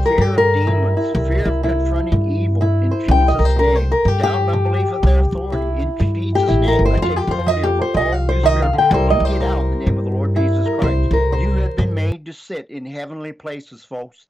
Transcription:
Already playing: C3 G3
0.06 A#4
0.18 G2 C3 G4
0.38 A#4
0.67 C3 E4
0.97 E4
1.15 C2 C3 E4
1.45 C2 E4
1.63 C3 E4
2.12 G2 C3
2.61 C3 E4
2.91 C5
3.08 C2 C3 G5
3.28 D#5
3.39 C2 A#4
3.45 C5
3.56 C3 A#4
3.75 C5
3.92 A#4
4.05 G2 C3 G4
4.23 G4
4.53 C3
5.03 C2 C3
5.32 C2
5.52 C3 E4
6.00 G2 C3
6.35 G4
6.47 A1 C3 E4
6.68 A#4
6.79 G1
6.85 C5
6.97 F2 F3
7.02 F4
7.16 G4
7.27 F2 F4 C5
7.46 F3 D#5
7.63 G4
7.82 C5
7.94 C2 F3 D#5
8.12 F5
8.29 C5
8.43 D#3 D#5
8.62 F5
8.73 D3
8.78 G5
8.91 C2 C3 G3 E4 A#4 C5
9.10 D#5
9.20 C2
9.25 C5
9.40 C3 A#4
9.87 G2 C3
10.36 C3 E4
10.65 A#4
10.82 C2 C3 C5
11.11 C2 A#4
11.32 C3 C5
11.78 G2 C3

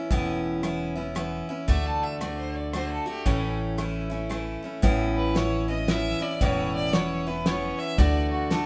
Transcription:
Already playing: B3 C#4 E4
0.11 E1 A2 E3 B3 C#4 E4, kick, closed hi-hat
0.63 E3 B3 C#4 E4, cross-stick, closed hi-hat
0.95 B3 C#4 E4
1.15 E3 B3 C#4 E4, cross-stick, closed hi-hat
1.49 B3 C#4 E4
1.68 D2 D3 A3 D4 F#4 E5, kick, closed hi-hat
1.86 A5
2.03 E5
2.20 D3 A3 D4 F#4 D5, cross-stick, closed hi-hat
2.38 C5
2.56 D5
2.73 D3 A3 D4 F#4 C5, cross-stick, closed hi-hat
2.92 A4
3.06 A3 D4 F#4 G4
3.25 A1 A2 E3 A3 C#4 E4, kick, closed hi-hat
3.78 E3 A3 C#4 E4, cross-stick, closed hi-hat
4.10 A3 C#4 E4
4.29 E3 A3 C#4 E4, cross-stick, closed hi-hat
4.62 A3 C#4 E4
4.82 A1 A2 E3 B3 C#4 E4, kick, closed hi-hat
5.17 B4
5.35 E3 B3 C#4 E4 C#5, snare, closed hi-hat
5.68 B3 C#4 E4 D#5
5.88 E3 B3 C#4 E4 E5, snare, closed hi-hat
6.21 B3 C#4 E4 D5
6.41 E1 A2 E3 B3 C#4 E4 C#5, kick, closed hi-hat
6.76 D5
6.93 E3 B3 C#4 E4 C#5, snare, closed hi-hat
7.27 B3 C#4 E4 B4
7.46 E3 B3 C#4 E4 C#5, snare, closed hi-hat
7.79 E5
7.98 D2 D3 A3 D4 F#4 D5, kick, closed hi-hat
8.31 F#4
8.50 D3 A3 D4 F#4 A4, snare, closed hi-hat

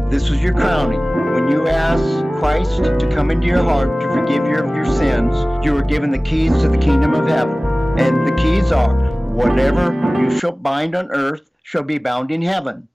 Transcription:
Already playing: G1 C3 F3 A#3 C4 D4 F4 A4 A#4
0.21 A1
0.54 D1 D3 F3 C4 D4 E4
0.59 E4 A4 C5
1.14 F3 C4 D4
1.18 E4 G4
1.27 A4
1.69 E1 G4
1.88 F3 C4 D4
1.93 E4 G4
2.30 A4
2.43 G1
2.66 B4
2.78 G#1 C#3 F#3 B3 C#4 F#4
2.82 D#4 B4
3.18 G#1
3.51 G1 F3 A#3 C4 A4
3.55 C3 F3 D4 A4 C5
4.09 F3 A#3 C4
4.14 D4 E4
4.66 G4
4.83 F3 A#3 C4
4.87 G1 D4 G4
4.96 A4
5.02 G1 F4
5.40 F1
5.77 G1
6.15 F1
6.36 G1
6.47 C3 E3 G3 A#3 C4 E4 G4
6.51 C2 D4 G4
6.88 A#4
7.06 E3 A#3 C4
7.11 D4 G4
7.61 G1 A#4
7.95 E3 A#3 C4 C5
8.00 D4 G4
8.37 A#1
8.72 C2 A#4
9.10 D1
9.43 D3 F3 G3 A3 B3 F4
9.48 G1 D4 G4
10.02 F3 A3 B3
10.06 D4 F#4
10.15 G4

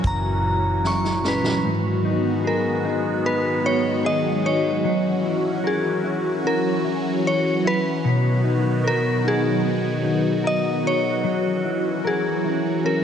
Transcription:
Already playing: A#2 E3 F#3 C#4 F#4 A#4
0.04 F#1 E4 A#5, kick, closed hi-hat
0.84 E4 C#6, snare
1.05 snare
1.24 C#4 B4, snare
1.45 snare
1.62 G#2 D#3 F#3 G#3 B3 F#4
2.05 D#4
2.44 G#4 A#4
2.85 D#4
3.25 B3 B4
3.64 D#4 C#5
4.04 G#4 D#5
4.45 D#4 C#5
4.83 E3 F#3 C#4 F#4
5.24 E4
5.64 G#4 A#4
6.04 E4
6.44 C#4 A#4
6.84 E4
7.27 C#5
7.65 E4 B4
8.04 B2 D#3 B3 F#4
8.44 D#4
8.84 A#4
9.24 D#4 G#4
9.64 B3
10.04 D#4
10.44 A#4 D#5
10.84 D#4 C#5
11.24 E3 F#3 C#4
11.65 E4
12.04 G#4 A#4
12.44 E4
12.84 C#4 A#4

